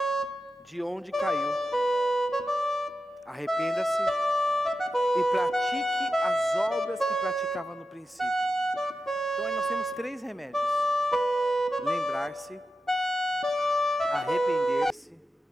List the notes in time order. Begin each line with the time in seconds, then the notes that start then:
Already playing: C#5
1.13 D5
1.19 C#5
1.26 D5
1.73 B4
2.33 C#5
2.47 D5
3.48 E5
4.07 D5
4.66 E5
4.80 F#5
4.94 B4
5.53 F#5
6.13 E5
6.71 D5
7.01 C#5
8.20 F#5
8.77 D5
9.07 C#5
10.54 D5
11.12 B4
11.72 C#5
11.86 D5
12.88 F#5
13.43 D5
14.00 E5
14.15 F#5
14.28 B4
14.82 F#5 G5